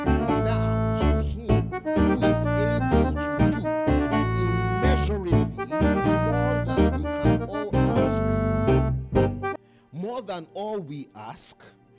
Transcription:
X:1
M:4/4
L:1/16
Q:1/4=126
K:Dphr
V:1 name="Bandoneon"
C B, A,8 z4 ^F E | D G E2 D3 C B, C D2 E D E2 | C D ^F8 z4 G E | D G E2 D3 C B, C D2 B, B, D2 |
C B, A,8 z4 G z |]
V:2 name="Nylon-string guitar"
[D,A,D^F]2 [D,A,DF]2 z4 [D,A,DF]2 z2 [D,A,DF]2 z2 | [E,G,B,EG]2 [E,G,B,EG]2 z4 [E,G,B,EG]2 z2 [E,G,B,EG]2 z2 | [D,A,D^F]2 [D,A,DF]2 z4 [D,A,DF]2 z2 [D,A,DF]2 z2 | [E,G,B,EG]2 [E,G,B,EG]2 z4 [E,G,B,EG]2 z2 [E,G,B,EG]2 z2 |
[C,E,G,CG]2 [C,E,G,CG]2 z4 [C,E,G,CG]2 z2 [C,E,G,CG]2 z2 |]
V:3 name="Double bass" clef=bass
D,,2 A,,,6 D,,2 z2 A,,,2 z2 | E,,2 B,,,6 E,,2 z2 B,,,2 z2 | D,,2 A,,,6 D,,2 z2 A,,,2 z2 | E,,2 B,,,6 E,,2 z2 B,,,2 z2 |
C,,2 G,,,6 C,,2 z2 G,,,2 z2 |]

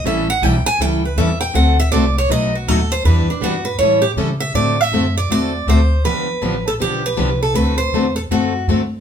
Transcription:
X:1
M:4/4
L:1/16
Q:"Swing" 1/4=160
K:Dmix
V:1 name="Steel-string acoustic guitar"
e2 f2 g2 ^g2 =g2 B2 e2 g2 | f2 e2 d2 ^c2 ^d2 F2 A2 =c2 | B2 D2 F2 B2 ^c2 G2 z2 e2 | d2 e4 d2 d4 c4 |
B6 A2 G2 B4 A2 | B2 c4 A2 F4 z4 |]
V:2 name="Steel-string acoustic guitar"
[E,G,^CEA]2 z2 [E,G,CEA] z3 [E,G,CEA]2 z2 [E,G,CEA] z3 | [D,A,CFA]2 z2 [D,A,CFA] z3 [B,,F,A,^DF]2 z2 [B,,F,A,DF] z3 | [E,B,DG]2 z2 [E,B,DG] z3 [E,G,^CEA]2 z2 [E,G,CEA] z3 | [D,A,CFA]2 z2 [D,A,CFA] z3 [D,A,CFA]2 z2 [D,A,CFA] z3 |
[D,=F,B,DG]2 z2 [D,F,B,DG] z3 [D,F,B,DG]2 z2 [D,F,B,DG] z3 | [D,A,CFA]2 z2 [D,A,CFA] z3 [D,A,CFA]2 z2 [D,A,CFA] z3 |]
V:3 name="Steel-string acoustic guitar"
[E,G,^CEA]2 z2 [E,G,CEA] z3 [E,G,CEA]2 z2 [E,G,CEA] z3 | [D,A,CFA]2 z2 [D,A,CFA] z3 [B,,F,A,^DFB]2 z2 [B,,F,A,DFB] z3 | [E,G,DEB]2 z2 [E,G,DEB] z3 [E,G,^CEA]2 z2 [E,G,CEA] z3 | [D,A,CFA]2 z2 [D,A,CFA] z3 [D,A,CFA]2 z2 [D,A,CFA] z3 |
[D,=F,B,DG]2 z2 [D,F,B,DG] z3 [D,F,B,DG]2 z2 [D,F,B,DG] z3 | [D,A,CFA]2 z2 [D,A,CFA] z3 [D,A,CFA]2 z2 [D,A,CFA] z3 |]
V:4 name="Upright bass" clef=bass
A,,,4 B,,,2 z2 ^C,,4 E,,4 | D,,4 C,,4 B,,,4 ^D,,4 | E,,2 z2 G,,4 A,,4 ^C,4 | A,,4 F,,4 E,,4 D,,4 |
G,,,4 A,,,4 B,,,4 C,,4 | D,,4 E,,4 F,,4 G,,4 |]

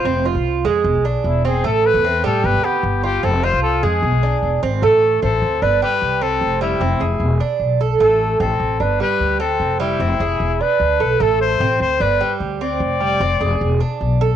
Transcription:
X:1
M:4/4
L:1/16
Q:1/4=151
K:Am
V:1 name="Trumpet"
c2 z8 z2 E2 ^G2 | A2 B4 A2 B2 G4 G2 | A2 c2 A2 ^G8 z2 | A4 A4 B2 B4 A2- |
A2 E8 z6 | A4 A4 B2 B4 A2- | A2 E8 B6 | A2 c4 c2 B4 z2 d2- |
d8- d2 z6 |]
V:2 name="Cuban tres"
C2 F4 ^G,4 D4 C2 | A,4 C2 G,4 B,4 F2 | C2 F4 ^G,4 D4 C2 | A,4 C4 D2 G,4 C2- |
C2 G,2 C2 ^G4 D4 A2 | A,4 C4 D2 G,4 C2- | C2 G,2 C2 ^G4 D4 A2 | A,4 C4 D2 G,4 C2- |
C2 G,2 C2 ^G4 D4 A2 |]
V:3 name="Upright bass" clef=bass
F,,,3 C,,3 F,,2 E,,, B,,,2 z E,,,4 | A,,,3 E,,3 A,,2 G,,, D,,2 z G,,,4 | F,,,3 C,,3 F,,2 E,,, B,,,2 z E,,,2 ^G,,,2 | A,,,4 A,,,2 D,,2 G,,,2 z2 C,,4 |
F,,,4 F,,,2 F,,,2 E,,,2 z2 B,,,4 | A,,,4 A,,,2 A,,,2 G,,,2 z2 D,,4 | F,,,4 F,,,2 F,,,2 E,,,2 z2 D,,2 B,,,2 | A,,,4 A,,,2 D,,2 G,,,2 z2 D,,4 |
F,,,4 F,,,2 F,,,2 E,,,2 z2 B,,,4 |]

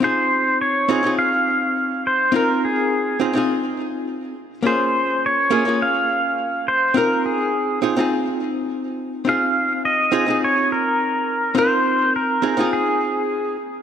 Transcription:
X:1
M:4/4
L:1/16
Q:"Swing 16ths" 1/4=104
K:Bbm
V:1 name="Pedal steel guitar"
c4 d4 f6 c2 | B2 A4 z8 z2 | c4 d4 f6 c2 | B2 A4 z8 z2 |
f4 e4 d2 B6 | c4 B4 A6 z2 |]
V:2 name="Hollow-body jazz guitar"
[CEFA]6 [CEFA] [CEFA]8- [CEFA] | [CEFB]6 [CEFA] [CEFA]6- [CEFA] z2 | [B,DFA]6 [B,DFA] [B,DFA]8- [B,DFA] | [CEFB]6 [CEFA] [CEFA]8- [CEFA] |
[CEFA]6 [CEFA] [CEFA]8- [CEFA] | [CEFB]6 [CEFA] [CEFA]6- [CEFA] z2 |]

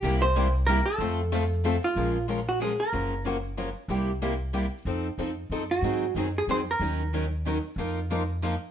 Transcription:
X:1
M:3/4
L:1/8
Q:"Swing" 1/4=186
K:Bbm
V:1 name="Hollow-body jazz guitar"
=G c2 z B =A- | =A4- A F- | F2 z G A B- | B2 z4 |
z6 | z4 z G- | G2 z A c B- | B2 z4 |
z6 |]
V:2 name="Steel-string acoustic guitar"
[C,=G,B,=E=G] z [C,G,B,EG] z [C,G,B,EG] z | [F,=A,CF=A] z [F,A,CFA] z [F,A,CFA] z | [F,A,DFB] z [F,A,DFB] z [F,A,DFB] z | [G,DFB] z [G,DFB] z [G,DFB] z |
[C,=G,B,=E=G] z [C,G,B,EG] z [C,G,B,EG] z | [F,CE=A] z [F,CEA] z [F,CEA] z | [E,G,CEA] z [E,G,CEA] z [E,G,CEA] z | [E,G,DEB] z [E,G,DEB] z [E,G,DEB] z |
[F,B,EFB] z [F,B,EFB] z [F,B,EFB] z |]
V:3 name="Steel-string acoustic guitar"
[C,=G,B,=E=G] z [C,G,B,EG] z [C,G,B,EG] z | [F,=A,CF=A] z [F,A,CFA] z [F,A,CFA] z | [F,A,DFB] z [F,A,DFB] z [F,A,DFB] z | [D,F,B,DG] z [D,F,B,DG] z [D,F,B,DG] z |
[C,=G,B,=E=G] z [C,G,B,EG] z [C,G,B,EG] z | [F,CE=A] z [F,CEA] z [F,CEA] z | [E,G,CEA] z [E,G,CEA] z [E,G,CEA] z | [E,G,DEB] z [E,G,DEB] z [E,G,DEB] z |
[F,B,EFB] z [F,B,EFB] z [F,B,EFB] z |]
V:4 name="Upright bass" clef=bass
C,,6 | F,,6 | B,,,6 | G,,,6 |
C,,6 | F,,2 F,,2 G,,2 | A,,2 G,,2 F,,2 | E,,6 |
F,,6 |]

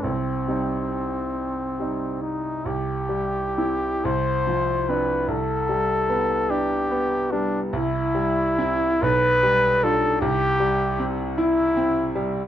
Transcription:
X:1
M:6/8
L:1/8
Q:3/8=49
K:Cm
V:1 name="Trumpet"
C4- C E | [K:C] G3 c2 B | A3 G2 D | E3 B2 A |
G2 z E2 z |]
V:2 name="Grand piano"
C,, [G,CE]3 [G,CE]2 | [K:C] C,, G, [CE] C,, F, [CD] | C,, G, B, D B, G, | C,, G, [CE] B,,, G, [DF] |
C,, G, C E C G, |]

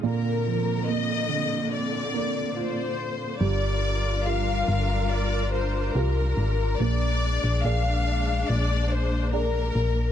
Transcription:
X:1
M:4/4
L:1/16
Q:1/4=71
K:Gphr
V:1 name="Violin section"
B4 e4 d4 c4 | d4 f4 d2 c2 B4 | d4 f4 d2 c2 B4 |]
V:2 name="Grand piano"
B,,2 F,2 B,2 D,4 B,2 F4 | G,4 [FGB]4 z4 [FGB]4 | B,4 [ABd]4 z4 [ABd]4 |]
V:3 name="String section"
[B,,D,B,C]16 | [G,DFB]16 | [A,B,D]16 |]
V:4 name="FM bass" clef=bass
z16 | G,,,6 G,,,6 C,,2 A,,,2 | B,,,3 B,,, B,,,4 B,,,6 B,,,2 |]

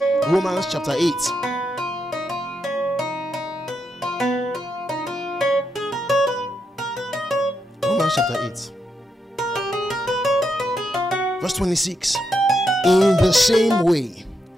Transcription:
X:1
M:4/4
L:1/8
Q:1/4=174
K:Dbmix
V:1 name="Cuban tres"
D E2 E2 =B2 F | C2 F2 E F2 D- | D E2 E2 =B2 F | C2 F2 E F2 D |
z A B d c z2 B | c e d z2 d e f | e z4 z B =G | A B c d e c A F |
G3 z3 b =g | a g f _f e c A =F |]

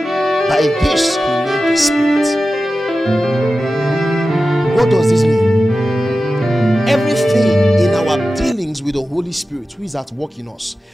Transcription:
X:1
M:4/4
L:1/16
Q:1/4=85
K:C
V:1 name="Violin"
d4 c2 d2 e4 d2 c B | c4 e4 A8 | B4 d12 |]
V:2 name="Viola"
^F2 G A F E F2 G E D2 G4 | E F G A G4 F2 A6 | G4 F2 G2 A4 G2 F E |]
V:3 name="Cello" clef=bass
z16 | z A,, B,,2 C, D, E,2 D,2 C, B,, A,,2 G,, A,, | B,,2 C, D, B,, A,, B,,2 C, A,, G,,2 C,4 |]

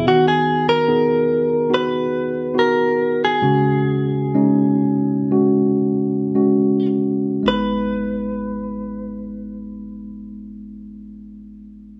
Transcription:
X:1
M:4/4
L:1/16
Q:1/4=60
K:G#m
V:1 name="Clean electric guitar"
F G2 A4- A B4 A3 G- | G12- G2 z2 | B16 |]
V:2 name="Tine electric piano"
[B,DF]4 [B,DG]4 [B,DF]4 [B,DF]4 | [G,CF]4 [G,CD]4 [G,CF]4 [G,CF]4 | [G,B,D]16 |]
V:3 name="Tine electric piano" clef=bass
D,6 z8 z2 | C,6 z8 z2 | G,,,16 |]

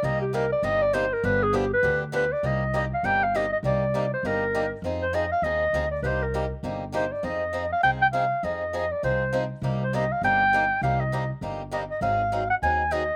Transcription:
X:1
M:4/4
L:1/16
Q:"Swing" 1/4=200
K:Cm
V:1 name="Clarinet"
e2 G2 B2 d2 e2 d2 c2 B2 | =B2 A2 G2 B4 z2 B2 d2 | e4 e2 f2 g2 f2 e2 e2 | d6 c2 B6 z2 |
z2 c2 e2 f2 e6 d3/2 =B/2 | c2 B4 z6 c2 d2 | e6 f2 g2 g2 f4 | e6 d2 c6 z2 |
z2 c2 e2 f2 g8 | f2 e4 z6 e2 e2 | f6 _g2 a4 e4 |]
V:2 name="Steel-string acoustic guitar"
[C,G,B,EG]2 z2 [C,G,B,EG]2 z2 [C,G,B,EG]2 z2 [C,G,B,EG]2 z2 | [D,F,=B,DG]2 z2 [D,F,B,DG]2 z2 [D,F,B,DG]2 z2 [D,F,B,DG]2 z2 | [C,G,B,EG]2 z2 [C,G,B,EG]2 z2 [C,G,B,EG]2 z2 [C,G,B,EG]2 z2 | [C,G,B,EG]2 z2 [C,G,B,EG]2 z2 [C,G,B,EG]2 z2 [C,G,B,EG]2 z2 |
[F,CEA]2 z2 [F,CEA]2 z2 [F,CEA]2 z2 [F,CEA]2 z2 | [C,G,B,EG]2 z2 [C,G,B,EG]2 z2 [C,G,B,EG]2 z2 [C,G,B,EG]2 z2 | [F,CEA]2 z2 [F,CEA]2 z2 [F,CEA]2 z2 [F,CEA]2 z2 | [F,CEA]2 z2 [F,CEA]2 z2 [F,CEA]2 z2 [F,CEA]2 z2 |
[C,G,B,EG]2 z2 [C,G,B,EG]2 z2 [C,G,B,EG]2 z2 [C,G,B,EG]2 z2 | [C,G,B,EG]2 z2 [C,G,B,EG]2 z2 [C,G,B,EG]2 z2 [C,G,B,EG]2 z2 | [E,_G,CEA]2 z2 [E,G,CEA]2 z2 [E,G,CEA]2 z2 [E,G,CEA]2 z2 |]
V:3 name="Upright bass" clef=bass
C,,8 G,,,8 | G,,,8 D,,8 | C,,8 G,,,8 | C,,8 G,,,8 |
F,,8 E,,4 D,,4 | C,,8 G,,,8 | F,,8 C,,8 | F,,8 C,,8 |
C,,8 G,,,8 | C,,8 G,,,8 | A,,,8 E,,8 |]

